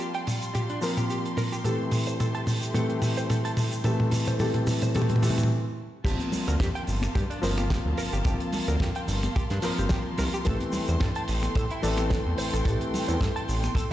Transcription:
Already playing: F3 G3 A#3 C4 F4 A5 C6
0.01 shaker
0.14 G5, closed hi-hat
0.27 open hi-hat, mid tom, shaker
0.42 closed hi-hat, shaker
0.55 G4, closed hi-hat, mid tom, shaker
0.70 D4, closed hi-hat
0.81 F3 A#3 C4 A#4 C5, open hi-hat, shaker
0.97 G4, closed hi-hat, mid tom, shaker
1.10 G4, closed hi-hat, shaker
1.26 closed hi-hat
1.37 A#4, open hi-hat, mid tom, shaker
1.52 G4, closed hi-hat, shaker
1.64 E3 A3 C4 G4 A4, closed hi-hat, mid tom, shaker
1.91 open hi-hat, mid tom, shaker
2.07 C5, closed hi-hat, shaker
2.20 A4, closed hi-hat, mid tom, shaker
2.35 A5, closed hi-hat
2.47 open hi-hat, mid tom, shaker
2.62 closed hi-hat, shaker
2.73 E3 A3 C4 G4 A4, closed hi-hat, mid tom, shaker
2.90 closed hi-hat
3.02 open hi-hat, mid tom, shaker
3.17 C5, closed hi-hat, shaker
3.30 A4, closed hi-hat, mid tom, shaker
3.45 A5, closed hi-hat
3.57 open hi-hat, mid tom, shaker
3.71 closed hi-hat, shaker
3.84 E3 A3 C4 G4 A4, closed hi-hat, mid tom, shaker
4.00 mid tom
4.11 open hi-hat, mid tom, shaker
4.27 C5, closed hi-hat, mid tom, shaker
4.39 E3 A3 C4 G4 A4, open hi-hat, mid tom, shaker
4.54 closed hi-hat, mid tom
4.67 open hi-hat, mid tom, shaker
4.82 C5, closed hi-hat, mid tom, shaker
4.94 E3 A3 C4 G4 A4, closed hi-hat, mid tom, shaker
5.02 mid tom
5.09 closed hi-hat, mid tom
5.16 mid tom
5.21 E3 A3 C4 G4 A4, open hi-hat, mid tom, shaker
5.30 mid tom
5.38 closed hi-hat, mid tom, shaker
5.43 mid tom
6.04 G1 F3 A#3 C4 G4 F5 A5 C6, kick, closed hi-hat, crash, shaker
6.19 closed hi-hat, high conga
6.32 open hi-hat, low conga, shaker
6.48 D2 A#4, closed hi-hat, shaker
6.60 F2 G4, kick, snare, closed hi-hat, shaker
6.75 G5, closed hi-hat
6.87 G1, open hi-hat, shaker
7.02 finger snap, closed hi-hat, high conga, shaker
7.15 G2 G4, kick, closed hi-hat, shaker
7.30 D4, closed hi-hat
7.42 G1 F3 A#3 C4 A#4 C5, open hi-hat, shaker
7.58 G4, finger snap, closed hi-hat, high conga, shaker
7.70 G4, kick, snare, closed hi-hat, shaker
7.85 D2
7.97 G1 A#4, open hi-hat, shaker
8.13 G1 G4, closed hi-hat, shaker
8.25 G1 F3 A#3 C4 G4 A5, kick, closed hi-hat, shaker
8.40 closed hi-hat
8.52 open hi-hat, low conga, shaker
8.67 D2 A#4, closed hi-hat, shaker
8.80 F2 G4, kick, snare, closed hi-hat, shaker
8.95 G5, closed hi-hat
9.08 G1, open hi-hat, shaker
9.23 finger snap, closed hi-hat, high conga, shaker
9.36 G4, kick, closed hi-hat, shaker
9.50 G2 D4, snare, closed hi-hat
9.62 F3 A#3 C4 A#4 C5, open hi-hat, shaker
9.78 G1 G4, closed hi-hat, shaker
9.89 G4, kick, snare, closed hi-hat, shaker
10.18 C2 A#4, open hi-hat, low conga, shaker
10.33 G4, closed hi-hat, shaker
10.45 A1 E3 A3 C4 G4 A4 G5, kick, closed hi-hat, shaker
10.60 closed hi-hat, high conga
10.72 open hi-hat, low conga, shaker
10.88 E2 C5, closed hi-hat, shaker
11.00 G2 A4, kick, snare, closed hi-hat, shaker
11.15 A5, closed hi-hat
11.28 A1, open hi-hat, shaker
11.43 finger snap, closed hi-hat, high conga, shaker
11.55 A2 A4, kick, closed hi-hat, shaker
11.71 E4, closed hi-hat
11.82 A1 E3 A3 C4 A4 D5, open hi-hat, shaker
11.97 A4, finger snap, closed hi-hat, high conga, shaker
12.10 A4, kick, snare, closed hi-hat, shaker
12.26 E2
12.38 A1 C5, open hi-hat, shaker
12.53 A1 A4, closed hi-hat, shaker
12.65 A1 E3 A3 C4 G4 A4, kick, closed hi-hat, shaker
12.81 closed hi-hat
12.94 open hi-hat, low conga, shaker
13.08 E2 C5, closed hi-hat, shaker
13.21 G2 A4, kick, snare, closed hi-hat, shaker
13.36 A5, closed hi-hat
13.49 A1, open hi-hat, shaker
13.63 finger snap, closed hi-hat, high conga, shaker
13.75 A4, kick, closed hi-hat, shaker

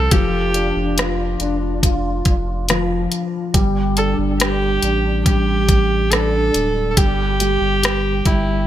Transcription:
Already playing: F3 C4 A4
0.11 F1 F3 G4, kick, closed hi-hat
0.54 D4, closed hi-hat
0.76 F1
0.98 F4, cross-stick, closed hi-hat
1.40 F1 D4, closed hi-hat
1.83 F4, kick, closed hi-hat
2.25 F1, kick, closed hi-hat
2.69 F3, cross-stick, closed hi-hat
3.12 closed hi-hat
3.54 G1 G3, kick, closed hi-hat
3.97 D4 A4, closed hi-hat
4.18 G1
4.40 G3 G4, cross-stick, closed hi-hat
4.82 A1 D4, closed hi-hat
5.26 G3 G4, kick, closed hi-hat
5.69 kick, closed hi-hat
6.11 D4 A4, cross-stick, closed hi-hat
6.54 D1, closed hi-hat
6.91 A4
6.96 G1 G3 G4, kick, closed hi-hat
7.40 G3, closed hi-hat
7.61 G1
7.83 G3, cross-stick, closed hi-hat
8.25 G1 G3 E4, kick, closed hi-hat

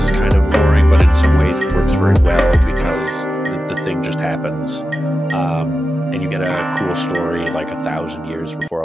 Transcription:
Already playing: D1 G3 A#3 C4 D4 G4 A#4 D5
0.08 claves, shaker
0.31 D2, kick, open hi-hat, shaker
0.52 G3 C4 D4, cross-stick, shaker
0.69 shaker
0.77 open hi-hat
0.96 G3 C5
1.00 C4 D4, kick, shaker
1.23 open hi-hat, claves
1.38 shaker
1.46 shaker
1.61 claves
1.69 D1, open hi-hat
1.93 G2, shaker
2.16 F1, kick, open hi-hat, shaker
2.26 G3 C4
2.34 D4
2.39 cross-stick, shaker
2.53 kick, claves, shaker
2.62 D1, open hi-hat
2.77 claves
2.81 D#3 A#3 C4 A#4
2.85 D#3 C4 D4 D5
3.07 claves
3.45 claves
3.77 claves
4.92 claves
5.30 claves
6.45 claves
6.50 D#3
6.54 C4
6.58 D4
6.77 claves
7.15 claves
7.46 claves
8.61 claves

